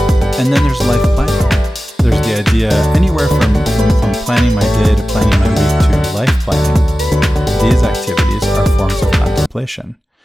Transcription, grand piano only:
Already playing: G3 G4 A4 B4 D5 F#5
0.21 G3 G4 A4 B4 D5 F#5
0.80 G3 G4 A4 B4 D5 G5
1.28 G3 G4 A4 B4 D5 G5
1.40 G3 G4 A4 B4 D5 E5
2.12 D3 F#4 A4 C#5 D5 F#5
2.71 D3 F#4 A4 C#5 D5 A5
3.31 D3 F#4 A4 C#5 D5 B5
3.55 D3 F#4 A4 C#5 D5 F#5
3.66 A3 G4 A4 C#5 E5 G5
4.02 A3 G4 A4 C#5 E5 G5
4.61 A3 G4 A4 C#5 E5 A5
5.21 A3 G4 A4 C#5 E5 B5
5.45 A3 G4 A4 C#5 E5 G5
5.56 D3 F#4 A4 C#5 D5 F#5
5.93 D3 F#4 A4 C#5 D5 F#5
6.52 D3 F#4 A4 C#5 D5 A5
7.12 D3 F#4 A4 C#5 D5 B5
7.36 D3 F#4 A4 C#5 D5 F#5
7.47 G3 G4 A4 B4 D5 F#5
7.83 G3 G4 A4 B4 D5 F#5
8.42 G3 G4 A4 B4 D5 G5
9.02 G3 G4 A4 B4 D5 A5
9.26 G3 G4 A4 B4 D5 F#5
9.37 D3 F#4 A4 C#5 D5 F#5

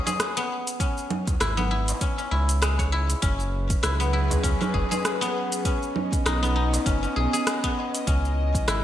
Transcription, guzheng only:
Already playing: B3 C#4 E4
0.06 G#4
0.37 B3
0.80 C#4
1.40 E4
1.57 B3
1.71 E4
2.01 C#4
2.18 C#4
2.31 E4
2.62 G#3
2.79 C#5
2.92 E4
3.22 C#4
3.83 E4
4.00 B3
4.13 E4
4.43 C#4
4.61 C#4
4.74 G#4
4.91 G#4
5.21 B3
5.65 C#4
6.26 D#4
6.43 B3
6.56 D#4
6.86 C#4
7.03 C#4
7.16 G#4
7.33 G#4
7.64 B3
8.07 C#4
8.68 E4

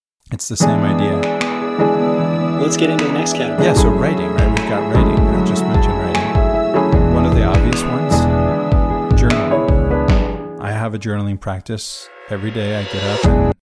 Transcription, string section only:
0.61 D5 E5 E6
3.77 F#3 F#4 E6
6.93 D4
13.24 D5 G#5 E6

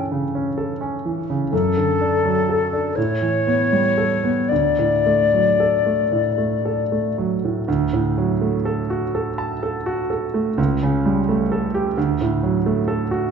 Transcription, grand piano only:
Already playing: G2 C#3 E3 C#4 A4
0.12 C#3
0.35 C#4
0.58 A4
0.81 C#4
1.05 E3
1.30 C#3
1.53 F#2
1.77 D3
2.01 D4
2.25 F#3
2.49 A4
2.73 D4
2.97 A2
3.22 E3
3.47 B3
3.72 G3
3.98 A4
4.24 B3
4.51 D2
4.79 A2
5.06 A3
5.33 F#3
5.60 A4
5.86 A3
6.12 A2
6.38 A3
6.65 A4
6.92 A3
7.18 F#3
7.44 A2
7.68 D2
7.93 A2
8.18 F#3
8.41 A3
8.65 A4
8.90 F#4
9.15 A4
9.38 A5
9.63 A4
9.86 F#4
10.10 A4
10.34 A3
10.58 C#2
10.83 C#3
11.05 G3
11.29 A3
11.52 A4
11.74 G4
11.97 D2
12.21 A2
12.43 F#3
12.66 A3
12.88 A4
13.11 F#4

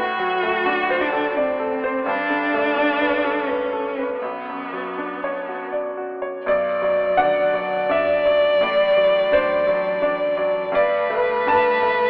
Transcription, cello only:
Already playing: F#4
1.01 D4
1.35 C4
2.06 D4
3.46 C#4
4.20 B3
6.48 F#3
10.74 A3

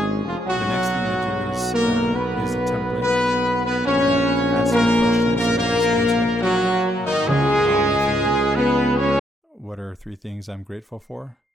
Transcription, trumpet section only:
0.27 F4
0.47 F#4
1.74 A#4
2.15 B4
3.02 B4
3.66 B4
3.86 C#5
4.73 A#4
5.37 A#4
5.57 A#4
6.41 F#4
7.06 D#4
7.27 G#4
8.55 B4
8.96 C#5

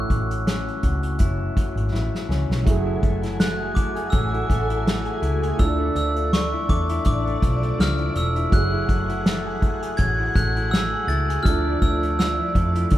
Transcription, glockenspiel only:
Already playing: F#6
3.40 F#6
3.75 D6
4.10 E6
5.59 E6
5.97 E6
6.33 C#6
6.69 D6
7.07 D6
7.81 F6
8.17 E6
8.53 F#6
9.97 G#6
10.36 F#6
10.71 E6
11.08 A6
11.43 F6
11.82 E6
12.19 E6

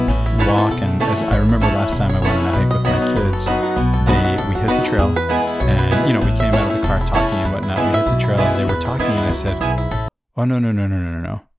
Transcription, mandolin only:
0.39 A3 E4 C#5 A5
1.00 A3 E4 C#5 A5
1.62 A3 E4 C#5 A5
2.24 A3 E4 C#5 A5
2.85 B3 F#4 D#5 B5
3.46 B3 F#4 D#5 B5
4.08 B3 F#4 D#5 B5
4.68 B3 F#4 D#5 B5
5.29 B3 E4 B4 G#5
5.91 B3 E4 B4 G#5
6.53 A3 E4 C#5 A5
7.14 A3 E4 C#5 A5
7.76 B3 E4 B4 G#5
8.38 B3 E4 B4 G#5
8.99 B3 E4 B4 G#5
9.61 B3 E4 B4 G#5

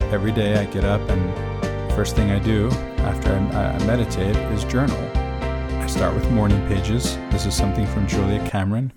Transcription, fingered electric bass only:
0.01 G1
0.82 G1
1.09 G1
1.37 G1
1.64 G1
1.90 A#1
2.17 C2
2.98 C2
3.26 C2
3.53 C2
3.80 C2
4.08 A#1
4.34 C2
5.15 C2
5.42 C2
5.69 C2
5.97 C2
6.23 A#1
6.50 C2
7.31 C2
7.59 C2
7.86 C2
8.13 C2
8.40 A1

